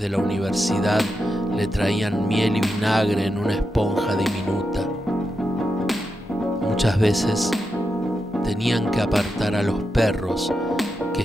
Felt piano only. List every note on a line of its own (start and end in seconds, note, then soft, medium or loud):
0.17 0.29 F#3 medium
0.17 0.30 A#3 medium
0.17 0.30 B3 medium
0.17 0.30 D#4 medium
0.17 0.30 G#4 medium
0.48 0.66 F#3 medium
0.48 0.66 A#3 medium
0.48 0.67 B3 medium
0.48 0.67 D#4 medium
0.48 0.67 G#4 medium
0.69 0.86 F#3 medium
0.69 0.87 A#3 medium
0.69 0.87 B3 medium
0.69 0.87 D#4 medium
0.69 0.87 G#4 medium
0.89 1.08 F#3 medium
0.89 1.08 A#3 medium
0.89 1.08 B3 medium
0.89 1.08 D#4 medium
0.89 1.09 G#4 medium
1.19 1.48 F#3 medium
1.19 1.49 A#3 medium
1.19 1.49 B3 medium
1.19 1.49 D#4 medium
1.19 1.49 G#4 medium
1.50 1.61 F#3 medium
1.50 1.62 A#3 medium
1.50 1.62 B3 medium
1.50 1.62 D#4 medium
1.50 1.62 G#4 medium
1.80 1.93 F#3 medium
1.80 1.93 A#3 medium
1.80 1.93 C#4 medium
1.80 1.94 D#4 medium
1.80 1.94 G#4 medium
2.12 2.29 F#3 medium
2.12 2.30 A#3 medium
2.12 2.30 C#4 medium
2.12 2.30 D#4 medium
2.12 2.30 G#4 medium
2.32 2.50 F#3 medium
2.32 2.50 A#3 medium
2.32 2.50 C#4 medium
2.32 2.50 D#4 medium
2.32 2.51 G#4 loud
2.53 2.71 F#3 medium
2.53 2.71 A#3 medium
2.53 2.71 C#4 medium
2.53 2.72 D#4 medium
2.53 2.72 G#4 medium
2.82 3.12 F#3 medium
2.82 3.12 A#3 medium
2.82 3.12 C#4 medium
2.82 3.12 D#4 medium
2.82 3.13 G#4 medium
3.14 3.25 F#3 medium
3.14 3.25 A#3 medium
3.14 3.25 C#4 medium
3.14 3.25 D#4 medium
3.14 3.26 G#4 medium
3.43 3.56 F3 medium
3.43 3.56 B3 medium
3.43 3.56 C#4 medium
3.43 3.57 D#4 medium
3.43 3.57 A#4 medium
3.75 3.93 F3 medium
3.75 3.93 B3 medium
3.75 3.93 C#4 medium
3.75 3.93 D#4 medium
3.75 3.94 A#4 medium
3.95 4.13 F3 medium
3.95 4.13 B3 medium
3.95 4.13 C#4 medium
3.95 4.14 D#4 medium
3.95 4.14 A#4 loud
4.16 4.34 F3 medium
4.16 4.34 B3 medium
4.16 4.35 C#4 medium
4.16 4.35 D#4 medium
4.16 4.35 A#4 medium
4.45 4.75 F3 medium
4.45 4.75 B3 medium
4.45 4.75 C#4 medium
4.45 4.76 D#4 medium
4.45 4.76 A#4 medium
4.77 4.88 F3 medium
4.77 4.88 B3 medium
4.77 4.88 C#4 medium
4.77 4.89 D#4 medium
4.77 4.89 A#4 medium
5.07 5.19 F#3 medium
5.07 5.19 A#3 medium
5.07 5.20 C#4 medium
5.07 5.20 D#4 medium
5.07 5.20 G#4 medium
5.38 5.56 F#3 medium
5.38 5.56 A#3 medium
5.38 5.56 C#4 medium
5.38 5.56 D#4 medium
5.38 5.57 G#4 medium
5.58 5.76 F#3 medium
5.58 5.76 A#3 medium
5.58 5.77 C#4 medium
5.58 5.77 D#4 medium
5.58 5.77 G#4 loud
5.79 5.97 F#3 medium
5.79 5.98 A#3 medium
5.79 5.98 C#4 medium
5.79 5.98 D#4 medium
5.79 5.98 G#4 medium
6.29 6.39 F#3 medium
6.29 6.39 A#3 medium
6.29 6.40 C#4 medium
6.29 6.40 D#4 medium
6.29 6.40 G#4 medium
6.40 6.51 F#3 medium
6.40 6.51 A#3 medium
6.40 6.52 C#4 medium
6.40 6.52 D#4 medium
6.40 6.52 C#5 medium
6.61 6.69 F#3 medium
6.61 6.69 A#3 medium
6.61 6.70 C#4 medium
6.61 6.70 D#4 medium
6.61 6.70 C#5 medium
6.70 6.83 F#3 medium
6.70 6.83 A#3 medium
6.70 6.83 B3 medium
6.70 6.83 D#4 medium
6.70 6.84 G#4 medium
7.02 7.19 F#3 medium
7.02 7.19 A#3 medium
7.02 7.20 B3 medium
7.02 7.20 D#4 medium
7.02 7.20 G#4 medium
7.22 7.39 F#3 medium
7.22 7.40 A#3 medium
7.22 7.40 B3 medium
7.22 7.40 D#4 medium
7.22 7.40 G#4 loud
7.42 7.61 F#3 medium
7.42 7.61 A#3 medium
7.42 7.61 B3 medium
7.42 7.61 D#4 medium
7.42 7.62 G#4 medium
7.72 8.01 F#3 medium
7.72 8.02 A#3 medium
7.72 8.02 B3 medium
7.72 8.02 D#4 medium
7.72 8.02 G#4 medium
8.04 8.14 F#3 medium
8.04 8.15 A#3 medium
8.04 8.15 B3 medium
8.04 8.15 D#4 medium
8.04 8.15 G#4 medium
8.33 8.46 F#3 medium
8.33 8.46 A#3 medium
8.33 8.46 C#4 medium
8.33 8.47 D#4 medium
8.33 8.47 G#4 medium
8.65 8.82 F#3 medium
8.65 8.83 A#3 medium
8.65 8.83 C#4 medium
8.65 8.83 D#4 medium
8.65 8.83 G#4 medium
8.85 9.03 F#3 medium
8.85 9.03 A#3 medium
8.85 9.03 C#4 medium
8.85 9.04 D#4 medium
8.85 9.04 G#4 loud
9.06 9.24 F#3 medium
9.06 9.24 A#3 medium
9.06 9.24 C#4 medium
9.06 9.25 D#4 medium
9.06 9.25 G#4 medium
9.35 9.65 F#3 medium
9.35 9.65 A#3 medium
9.35 9.65 C#4 medium
9.35 9.65 D#4 medium
9.35 9.66 G#4 medium
9.67 9.78 F#3 medium
9.67 9.78 A#3 medium
9.67 9.78 C#4 medium
9.67 9.79 D#4 medium
9.67 9.79 G#4 medium
9.97 10.09 F3 medium
9.97 10.09 B3 medium
9.97 10.10 C#4 medium
9.97 10.10 D#4 medium
9.97 10.10 A#4 medium
10.28 10.46 F3 medium
10.28 10.46 B3 medium
10.28 10.46 C#4 medium
10.28 10.46 D#4 medium
10.28 10.47 A#4 medium
10.48 10.66 F3 medium
10.48 10.66 B3 medium
10.48 10.67 C#4 medium
10.48 10.67 D#4 medium
10.48 10.67 A#4 loud
10.69 10.87 F3 medium
10.69 10.87 B3 medium
10.69 10.88 C#4 medium
10.69 10.88 D#4 medium
10.69 10.88 A#4 medium
10.99 11.24 F3 medium
10.99 11.24 B3 medium
10.99 11.24 C#4 medium
10.99 11.24 D#4 medium
10.99 11.24 A#4 medium